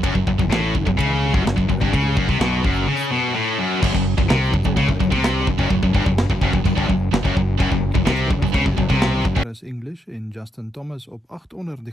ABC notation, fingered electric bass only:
X:1
M:4/4
L:1/16
Q:1/4=127
K:F#phr
V:1 name="Fingered electric bass" clef=bass
F,,, F,,, F,,, F,,, A,,,2 F,,, F,,, C,,3 F,,, F,,, F,,, F,,, G,,, | C,,2 F,,, ^B,,, =B,,,2 F,,,2 z8 | F,,, F,,,2 F,,, ^B,,,2 F,,, F,,, C,, F,,, F,,, B,,,3 F,,, F,,, | F,,, F,,, G,,, F,,,2 F,,, F,,, F,,, F,,, G,,, F,,,2 F,,, F,,, F,,,2 |
F,,, F,,,2 F,,, ^B,,,2 F,,, F,,, C,, F,,, F,,, B,,,3 F,,, F,,, |]